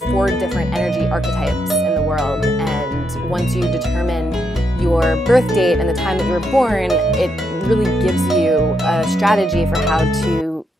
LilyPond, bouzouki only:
\new Staff \with { instrumentName = "Bouzouki" } { \time 2/4 \key b \mixolydian \tempo 4 = 127 b'8 a'8 b'8 dis''8~ | dis''8 e''8 b'8 dis''8~ | dis''8 e''8 a'8 b'8~ | b'4 cis''8 dis''8 |
e''4 gis'8 b'8~ | b'8 cis''8 b'8 a'8~ | a'8 gis'8 b'8 cis''8~ | cis''8 dis''8 cis''8 b'8~ |
b'8 a'8 b'8 dis''8~ | dis''8 e''8 b'8 dis''8~ | dis''8 e''32 dis''32 e''16 a'8 b'8 | }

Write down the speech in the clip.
four different energy archetypes in the world. And once you determine your birth date and the time that you were born it really gives you a strategy for how to